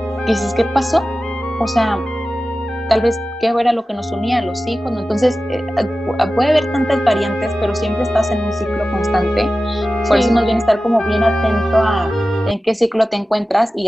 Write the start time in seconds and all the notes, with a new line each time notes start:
Already playing: D#2 C4 G#4 D#5
0.18 G5
0.39 F5
0.57 G5
0.79 G#5
1.00 A#5
1.23 C6
1.41 A#4 C#6
1.65 D#6
1.85 C#6
2.06 C6
2.25 A#5
2.68 G5
3.91 F2 G#4 F5
4.72 D#5
5.12 C#5
5.50 C5
5.90 C#5
6.27 G#4 C5
7.46 D#2 G4 D#5
7.86 F4
8.25 G#4
8.65 C#2 G#4 C#5
9.43 D#5
9.81 G4 G#4 F5
10.21 F4
10.61 G#4
10.98 D#2 G4 G5
12.11 G2 A#4
12.48 G#4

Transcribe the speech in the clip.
Y dices, ¿qué pasó? O sea, tal vez qué era lo que nos unía a los hijos, ¿no? Entonces, eh, ah, puede haber tantas variantes, pero siempre estás en un ciclo constante. Por eso más bien estar como bien atento a en qué ciclo te encuentras y